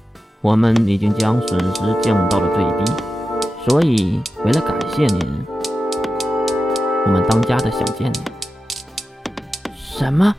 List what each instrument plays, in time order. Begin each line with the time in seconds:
0.76 kick
1.04 horn section A#3 D4 F4 A4
1.20 closed hi-hat
1.48 closed hi-hat
1.60 kick
1.75 closed hi-hat
2.03 closed hi-hat
2.31 closed hi-hat
2.87 closed hi-hat
2.98 kick
3.26 horn section A#3 D4 F4 A4
3.42 closed hi-hat
3.70 closed hi-hat
3.82 kick
3.98 closed hi-hat
4.26 closed hi-hat
4.38 horn section A#3 D4 F4 A4
4.53 closed hi-hat
4.81 kick
4.93 kick
5.09 closed hi-hat
5.21 kick
5.48 horn section C4 D#4 G4 A4
5.64 closed hi-hat
5.92 closed hi-hat
6.04 kick
6.20 closed hi-hat
6.48 closed hi-hat
6.76 closed hi-hat
7.31 closed hi-hat
7.43 kick
7.59 closed hi-hat
7.71 horn section C4 D#4 G4 A4
7.87 closed hi-hat
8.15 closed hi-hat
8.26 kick
8.42 closed hi-hat
8.70 closed hi-hat
8.72 closed hi-hat
8.76 closed hi-hat
8.78 closed hi-hat
8.80 closed hi-hat
8.98 closed hi-hat
9.26 kick
9.37 kick
9.53 closed hi-hat
9.65 kick
9.93 horn section A#3 D4 F4 A4